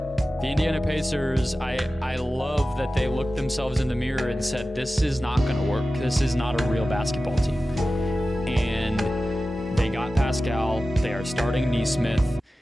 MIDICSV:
0, 0, Header, 1, 6, 480
1, 0, Start_track
1, 0, Key_signature, 4, "minor"
1, 0, Tempo, 800000
1, 344, Time_signature, 6, 3, 24, 8
1, 7440, End_track
2, 0, Start_track
2, 0, Title_t, "Analog synth pad"
2, 0, Program_c, 0, 89
2, 3223, Note_on_c, 0, 83, 72
2, 3226, Note_on_c, 0, 66, 79
2, 3227, Note_on_c, 0, 64, 73
2, 3229, Note_on_c, 0, 87, 86
2, 4651, Note_off_c, 0, 64, 0
2, 4651, Note_off_c, 0, 66, 0
2, 4652, Note_off_c, 0, 87, 0
2, 4667, Note_on_c, 0, 88, 83
2, 4668, Note_on_c, 0, 80, 72
2, 4670, Note_on_c, 0, 69, 81
2, 6091, Note_off_c, 0, 88, 0
2, 6092, Note_off_c, 0, 80, 0
2, 6093, Note_off_c, 0, 69, 0
2, 6111, Note_on_c, 0, 64, 69
2, 6111, Note_on_c, 0, 87, 94
2, 6114, Note_on_c, 0, 66, 77
2, 7440, Note_off_c, 0, 64, 0
2, 7440, Note_off_c, 0, 66, 0
2, 7440, Note_off_c, 0, 83, 0
2, 7440, Note_off_c, 0, 87, 0
2, 7440, End_track
3, 0, Start_track
3, 0, Title_t, "Tine electric piano"
3, 0, Program_c, 1, 4
3, 0, Control_c, 1, 64, 127
3, 0, Note_on_c, 1, 49, 78
3, 0, Note_on_c, 1, 59, 67
3, 0, Note_on_c, 1, 63, 54
3, 0, Note_on_c, 1, 64, 73
3, 0, Note_on_c, 1, 71, 49
3, 0, Note_on_c, 1, 73, 55
3, 0, Note_on_c, 1, 75, 55
3, 0, Note_on_c, 1, 76, 58
3, 1, Note_off_c, 1, 73, 0
3, 1, Note_on_c, 1, 73, 52
3, 105, Note_off_c, 1, 76, 0
3, 107, Note_off_c, 1, 73, 0
3, 122, Note_on_c, 1, 78, 60
3, 123, Note_off_c, 1, 75, 0
3, 123, Note_on_c, 1, 75, 51
3, 228, Note_off_c, 1, 75, 0
3, 228, Note_off_c, 1, 78, 0
3, 234, Note_on_c, 1, 80, 54
3, 239, Note_on_c, 1, 76, 43
3, 336, Note_on_c, 1, 54, 79
3, 341, Note_off_c, 1, 64, 0
3, 341, Note_on_c, 1, 64, 71
3, 351, Control_c, 1, 64, 0
3, 351, Note_on_c, 1, 68, 69
3, 354, Note_off_c, 1, 71, 0
3, 355, Note_off_c, 1, 49, 0
3, 355, Note_off_c, 1, 59, 0
3, 355, Note_off_c, 1, 63, 0
3, 357, Note_on_c, 1, 71, 67
3, 364, Note_on_c, 1, 75, 86
3, 440, Control_c, 1, 64, 127
3, 457, Note_off_c, 1, 80, 0
3, 460, Note_off_c, 1, 76, 0
3, 849, Note_off_c, 1, 54, 0
3, 852, Note_off_c, 1, 64, 0
3, 856, Note_off_c, 1, 68, 0
3, 860, Note_off_c, 1, 71, 0
3, 863, Note_off_c, 1, 75, 0
3, 1434, Note_on_c, 1, 78, 56
3, 1437, Note_on_c, 1, 75, 45
3, 1544, Note_off_c, 1, 78, 0
3, 1545, Note_off_c, 1, 75, 0
3, 1554, Note_on_c, 1, 83, 59
3, 1558, Note_on_c, 1, 80, 55
3, 1664, Note_off_c, 1, 83, 0
3, 1666, Note_off_c, 1, 80, 0
3, 1672, Note_on_c, 1, 80, 53
3, 1678, Note_on_c, 1, 76, 47
3, 1776, Note_on_c, 1, 56, 73
3, 1782, Note_on_c, 1, 66, 68
3, 1793, Control_c, 1, 64, 0
3, 1795, Note_on_c, 1, 69, 73
3, 1803, Note_on_c, 1, 72, 84
3, 1896, Note_off_c, 1, 80, 0
3, 1900, Note_off_c, 1, 76, 0
3, 1912, Control_c, 1, 64, 127
3, 2289, Note_off_c, 1, 56, 0
3, 2292, Note_off_c, 1, 66, 0
3, 2299, Note_off_c, 1, 69, 0
3, 2303, Note_off_c, 1, 72, 0
3, 2499, Note_on_c, 1, 56, 62
3, 2508, Note_on_c, 1, 66, 59
3, 2515, Note_on_c, 1, 69, 55
3, 2528, Note_on_c, 1, 75, 66
3, 3010, Note_off_c, 1, 56, 0
3, 3015, Note_off_c, 1, 66, 0
3, 3019, Note_off_c, 1, 69, 0
3, 3025, Note_off_c, 1, 75, 0
3, 3217, Note_on_c, 1, 49, 88
3, 3224, Note_on_c, 1, 59, 79
3, 3231, Note_on_c, 1, 64, 77
3, 3233, Control_c, 1, 64, 0
3, 3238, Note_on_c, 1, 66, 76
3, 3244, Note_on_c, 1, 75, 93
3, 3325, Control_c, 1, 64, 127
3, 3730, Note_off_c, 1, 49, 0
3, 3733, Note_off_c, 1, 59, 0
3, 3737, Note_off_c, 1, 64, 0
3, 3740, Note_off_c, 1, 66, 0
3, 3743, Note_off_c, 1, 75, 0
3, 3937, Note_on_c, 1, 49, 70
3, 3943, Note_on_c, 1, 59, 60
3, 3951, Note_on_c, 1, 63, 46
3, 3958, Note_on_c, 1, 66, 61
3, 3965, Note_on_c, 1, 75, 72
3, 3987, Note_off_c, 1, 63, 0
3, 3989, Note_on_c, 1, 64, 57
3, 4450, Note_off_c, 1, 49, 0
3, 4453, Note_off_c, 1, 59, 0
3, 4460, Note_off_c, 1, 66, 0
3, 4464, Note_off_c, 1, 75, 0
3, 4476, Note_off_c, 1, 64, 0
3, 4654, Note_on_c, 1, 54, 88
3, 4660, Note_on_c, 1, 64, 77
3, 4667, Note_on_c, 1, 80, 80
3, 4672, Control_c, 1, 64, 0
3, 4676, Note_on_c, 1, 69, 80
3, 4682, Note_on_c, 1, 70, 78
3, 4712, Note_off_c, 1, 70, 0
3, 4723, Note_on_c, 1, 71, 92
3, 4782, Control_c, 1, 64, 127
3, 5168, Note_off_c, 1, 54, 0
3, 5171, Note_off_c, 1, 64, 0
3, 5175, Note_off_c, 1, 80, 0
3, 5179, Note_off_c, 1, 69, 0
3, 5203, Note_off_c, 1, 71, 0
3, 5376, Note_on_c, 1, 54, 71
3, 5381, Note_on_c, 1, 64, 59
3, 5386, Note_on_c, 1, 80, 63
3, 5397, Note_on_c, 1, 69, 63
3, 5404, Note_on_c, 1, 73, 76
3, 5889, Note_off_c, 1, 54, 0
3, 5892, Note_off_c, 1, 64, 0
3, 5894, Note_off_c, 1, 80, 0
3, 5900, Note_off_c, 1, 69, 0
3, 5903, Note_off_c, 1, 73, 0
3, 6091, Note_on_c, 1, 49, 90
3, 6100, Note_on_c, 1, 59, 79
3, 6106, Note_on_c, 1, 63, 66
3, 6112, Control_c, 1, 64, 0
3, 6116, Note_on_c, 1, 66, 86
3, 6122, Note_on_c, 1, 75, 94
3, 6144, Note_off_c, 1, 63, 0
3, 6147, Note_on_c, 1, 64, 78
3, 6209, Control_c, 1, 64, 127
3, 6607, Note_off_c, 1, 49, 0
3, 6611, Note_off_c, 1, 59, 0
3, 6619, Note_off_c, 1, 66, 0
3, 6622, Note_off_c, 1, 75, 0
3, 6635, Note_off_c, 1, 64, 0
3, 6820, Note_on_c, 1, 49, 67
3, 6826, Note_on_c, 1, 59, 63
3, 6834, Note_on_c, 1, 64, 67
3, 6841, Note_on_c, 1, 66, 69
3, 6849, Note_on_c, 1, 74, 60
3, 6876, Note_off_c, 1, 74, 0
3, 6888, Note_on_c, 1, 75, 80
3, 7331, Note_off_c, 1, 49, 0
3, 7334, Note_off_c, 1, 59, 0
3, 7338, Note_off_c, 1, 64, 0
3, 7342, Note_off_c, 1, 66, 0
3, 7365, Note_off_c, 1, 75, 0
3, 7440, End_track
4, 0, Start_track
4, 0, Title_t, "Clean electric guitar"
4, 0, Program_c, 2, 27
4, 3233, Note_on_c, 2, 49, 73
4, 3351, Note_on_c, 2, 64, 54
4, 3470, Note_on_c, 2, 66, 60
4, 3584, Note_on_c, 2, 59, 64
4, 3702, Note_off_c, 2, 64, 0
4, 3705, Note_on_c, 2, 64, 61
4, 3828, Note_off_c, 2, 59, 0
4, 3831, Note_on_c, 2, 59, 55
4, 3938, Note_off_c, 2, 49, 0
4, 3945, Note_on_c, 2, 49, 74
4, 4066, Note_off_c, 2, 64, 0
4, 4069, Note_on_c, 2, 64, 55
4, 4188, Note_off_c, 2, 66, 0
4, 4191, Note_on_c, 2, 66, 64
4, 4306, Note_off_c, 2, 59, 0
4, 4308, Note_on_c, 2, 59, 62
4, 4432, Note_off_c, 2, 64, 0
4, 4434, Note_on_c, 2, 64, 60
4, 4553, Note_off_c, 2, 59, 0
4, 4556, Note_on_c, 2, 59, 56
4, 4670, Note_on_c, 2, 54, 75
4, 4713, Note_off_c, 2, 49, 0
4, 4792, Note_off_c, 2, 64, 0
4, 4794, Note_on_c, 2, 64, 54
4, 4812, Note_off_c, 2, 66, 0
4, 4911, Note_on_c, 2, 69, 63
4, 4929, Note_off_c, 2, 59, 0
4, 5028, Note_on_c, 2, 59, 65
4, 5140, Note_off_c, 2, 64, 0
4, 5143, Note_on_c, 2, 64, 64
4, 5263, Note_off_c, 2, 59, 0
4, 5266, Note_on_c, 2, 59, 60
4, 5379, Note_off_c, 2, 54, 0
4, 5381, Note_on_c, 2, 54, 73
4, 5498, Note_off_c, 2, 64, 0
4, 5501, Note_on_c, 2, 64, 55
4, 5617, Note_off_c, 2, 69, 0
4, 5625, Note_on_c, 2, 69, 64
4, 5747, Note_off_c, 2, 59, 0
4, 5749, Note_on_c, 2, 59, 63
4, 5865, Note_off_c, 2, 64, 0
4, 5867, Note_on_c, 2, 64, 61
4, 5984, Note_off_c, 2, 59, 0
4, 5987, Note_on_c, 2, 59, 59
4, 6103, Note_on_c, 2, 49, 78
4, 6153, Note_off_c, 2, 69, 0
4, 6230, Note_off_c, 2, 59, 0
4, 6232, Note_on_c, 2, 59, 56
4, 6344, Note_off_c, 2, 64, 0
4, 6346, Note_on_c, 2, 64, 69
4, 6364, Note_off_c, 2, 54, 0
4, 6457, Note_on_c, 2, 54, 70
4, 6573, Note_off_c, 2, 59, 0
4, 6575, Note_on_c, 2, 59, 65
4, 6692, Note_off_c, 2, 54, 0
4, 6695, Note_on_c, 2, 54, 58
4, 6814, Note_off_c, 2, 49, 0
4, 6822, Note_on_c, 2, 49, 72
4, 6942, Note_off_c, 2, 59, 0
4, 6944, Note_on_c, 2, 59, 56
4, 7051, Note_off_c, 2, 64, 0
4, 7058, Note_on_c, 2, 64, 65
4, 7172, Note_off_c, 2, 54, 0
4, 7174, Note_on_c, 2, 54, 66
4, 7295, Note_off_c, 2, 59, 0
4, 7298, Note_on_c, 2, 59, 61
4, 7417, Note_off_c, 2, 54, 0
4, 7419, Note_on_c, 2, 54, 55
4, 7440, Note_off_c, 2, 49, 0
4, 7440, Note_off_c, 2, 54, 0
4, 7440, Note_off_c, 2, 59, 0
4, 7440, Note_off_c, 2, 64, 0
4, 7440, End_track
5, 0, Start_track
5, 0, Title_t, "Fingered electric bass"
5, 0, Program_c, 3, 33
5, 0, Note_on_c, 3, 32, 76
5, 87, Note_off_c, 3, 32, 0
5, 115, Note_on_c, 3, 29, 81
5, 326, Note_off_c, 3, 29, 0
5, 351, Note_on_c, 3, 30, 86
5, 804, Note_off_c, 3, 30, 0
5, 826, Note_on_c, 3, 28, 72
5, 1041, Note_off_c, 3, 28, 0
5, 1072, Note_on_c, 3, 28, 73
5, 1524, Note_off_c, 3, 28, 0
5, 1551, Note_on_c, 3, 31, 79
5, 1764, Note_off_c, 3, 31, 0
5, 1791, Note_on_c, 3, 32, 84
5, 2244, Note_off_c, 3, 32, 0
5, 2264, Note_on_c, 3, 30, 72
5, 2960, Note_off_c, 3, 30, 0
5, 2994, Note_on_c, 3, 36, 74
5, 3206, Note_off_c, 3, 36, 0
5, 3232, Note_on_c, 3, 37, 94
5, 3684, Note_off_c, 3, 37, 0
5, 3706, Note_on_c, 3, 35, 78
5, 3922, Note_off_c, 3, 35, 0
5, 3950, Note_on_c, 3, 35, 95
5, 4403, Note_off_c, 3, 35, 0
5, 4433, Note_on_c, 3, 29, 88
5, 4645, Note_off_c, 3, 29, 0
5, 4677, Note_on_c, 3, 30, 97
5, 5127, Note_off_c, 3, 30, 0
5, 5144, Note_on_c, 3, 28, 93
5, 5872, Note_off_c, 3, 28, 0
5, 5872, Note_on_c, 3, 36, 82
5, 6085, Note_off_c, 3, 36, 0
5, 6108, Note_on_c, 3, 37, 111
5, 6584, Note_off_c, 3, 37, 0
5, 6584, Note_on_c, 3, 35, 94
5, 6800, Note_off_c, 3, 35, 0
5, 6836, Note_on_c, 3, 35, 93
5, 7286, Note_off_c, 3, 35, 0
5, 7312, Note_on_c, 3, 34, 88
5, 7440, Note_off_c, 3, 34, 0
5, 7440, End_track
6, 0, Start_track
6, 0, Title_t, "Drums"
6, 108, Note_on_c, 9, 36, 84
6, 108, Note_on_c, 9, 42, 67
6, 168, Note_off_c, 9, 36, 0
6, 168, Note_off_c, 9, 42, 0
6, 344, Note_on_c, 9, 36, 102
6, 344, Note_on_c, 9, 42, 71
6, 404, Note_off_c, 9, 36, 0
6, 404, Note_off_c, 9, 42, 0
6, 587, Note_on_c, 9, 42, 45
6, 647, Note_off_c, 9, 42, 0
6, 819, Note_on_c, 9, 36, 76
6, 825, Note_on_c, 9, 42, 69
6, 879, Note_off_c, 9, 36, 0
6, 885, Note_off_c, 9, 42, 0
6, 1071, Note_on_c, 9, 42, 54
6, 1073, Note_on_c, 9, 26, 79
6, 1131, Note_off_c, 9, 42, 0
6, 1133, Note_off_c, 9, 26, 0
6, 1303, Note_on_c, 9, 42, 44
6, 1363, Note_off_c, 9, 42, 0
6, 1546, Note_on_c, 9, 36, 86
6, 1547, Note_on_c, 9, 42, 69
6, 1606, Note_off_c, 9, 36, 0
6, 1607, Note_off_c, 9, 42, 0
6, 1782, Note_on_c, 9, 42, 68
6, 1783, Note_on_c, 9, 36, 94
6, 1842, Note_off_c, 9, 42, 0
6, 1843, Note_off_c, 9, 36, 0
6, 2025, Note_on_c, 9, 42, 47
6, 2085, Note_off_c, 9, 42, 0
6, 2258, Note_on_c, 9, 36, 73
6, 2263, Note_on_c, 9, 42, 71
6, 2318, Note_off_c, 9, 36, 0
6, 2323, Note_off_c, 9, 42, 0
6, 2509, Note_on_c, 9, 42, 55
6, 2511, Note_on_c, 9, 26, 78
6, 2569, Note_off_c, 9, 42, 0
6, 2571, Note_off_c, 9, 26, 0
6, 2745, Note_on_c, 9, 42, 44
6, 2805, Note_off_c, 9, 42, 0
6, 2988, Note_on_c, 9, 36, 84
6, 2988, Note_on_c, 9, 42, 63
6, 3048, Note_off_c, 9, 36, 0
6, 3048, Note_off_c, 9, 42, 0
6, 3224, Note_on_c, 9, 36, 119
6, 3226, Note_on_c, 9, 49, 96
6, 3284, Note_off_c, 9, 36, 0
6, 3286, Note_off_c, 9, 49, 0
6, 3699, Note_on_c, 9, 36, 79
6, 3704, Note_on_c, 9, 42, 78
6, 3759, Note_off_c, 9, 36, 0
6, 3764, Note_off_c, 9, 42, 0
6, 3950, Note_on_c, 9, 42, 63
6, 3952, Note_on_c, 9, 26, 95
6, 4010, Note_off_c, 9, 42, 0
6, 4012, Note_off_c, 9, 26, 0
6, 4425, Note_on_c, 9, 42, 75
6, 4426, Note_on_c, 9, 36, 95
6, 4485, Note_off_c, 9, 42, 0
6, 4486, Note_off_c, 9, 36, 0
6, 4662, Note_on_c, 9, 42, 82
6, 4722, Note_off_c, 9, 42, 0
6, 5139, Note_on_c, 9, 36, 90
6, 5144, Note_on_c, 9, 42, 78
6, 5199, Note_off_c, 9, 36, 0
6, 5204, Note_off_c, 9, 42, 0
6, 5391, Note_on_c, 9, 42, 61
6, 5393, Note_on_c, 9, 26, 99
6, 5451, Note_off_c, 9, 42, 0
6, 5453, Note_off_c, 9, 26, 0
6, 5864, Note_on_c, 9, 42, 81
6, 5866, Note_on_c, 9, 36, 94
6, 5924, Note_off_c, 9, 42, 0
6, 5926, Note_off_c, 9, 36, 0
6, 6102, Note_on_c, 9, 36, 117
6, 6102, Note_on_c, 9, 42, 75
6, 6162, Note_off_c, 9, 36, 0
6, 6162, Note_off_c, 9, 42, 0
6, 6578, Note_on_c, 9, 36, 89
6, 6584, Note_on_c, 9, 42, 83
6, 6638, Note_off_c, 9, 36, 0
6, 6644, Note_off_c, 9, 42, 0
6, 6828, Note_on_c, 9, 42, 69
6, 6830, Note_on_c, 9, 26, 95
6, 6888, Note_off_c, 9, 42, 0
6, 6890, Note_off_c, 9, 26, 0
6, 7307, Note_on_c, 9, 36, 100
6, 7308, Note_on_c, 9, 42, 75
6, 7367, Note_off_c, 9, 36, 0
6, 7368, Note_off_c, 9, 42, 0
6, 7440, End_track
0, 0, End_of_file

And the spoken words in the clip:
the Indiana Pacers, I I love that they looked themselves in the mirror and said, "This is not going to work. This is not a real basketball team." And they got Pascal. They are starting Nesmith.